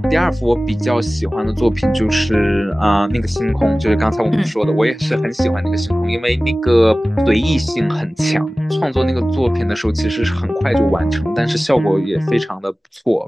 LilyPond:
<<
  \new Staff \with { instrumentName = "Tine electric piano" } { \time 7/8 \key f \minor \tempo 4 = 118 c'4 ees'8 ees'4 g'8 ees'8 | c'8 ees'8 f'4 ees'4 g'8 | des'8 ees'8 f'4 ees'4 g'8 | c'8 ees'8 f'4 ees'4 g'8 |
des'8 ees'8 f'4 ees'4 g'8 | c'8 ees'8 f'4 ees'4 g'8 | des'8 ees'8 f'4 ees'4 g'8 | }
  \new Staff \with { instrumentName = "Fretless electric bass" } { \clef bass \time 7/8 \key f \minor aes,,4~ aes,,16 aes,8. ees,8 r16 ges,,8. | f,,4 f,,8 r16 ees,8 r16 f,,8 r16 des,16 | ees,8 ees,8 r16 ees8 r16 ees8 r16 ees8 r16 | f,4 f,8 r16 ees,8 r16 f,8 r16 aes,16 |
ees,8 ees,8 r16 ees8 r16 ees8 r16 ees8 r16 | f,4 f,8 r16 ees,8 r16 f,8 r16 aes,16 | ees,8 ees,8 r16 ees8 r16 ees8 r16 ees8 r16 | }
>>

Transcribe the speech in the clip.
第二幅我比较喜欢的作品就是啊、呃那个星空，就是刚才我们嗯说的，我也是很喜欢那个星空，因为那个随意性很强。创作那个作品的时候，其实是很快就完成，但是效果也非常的不错。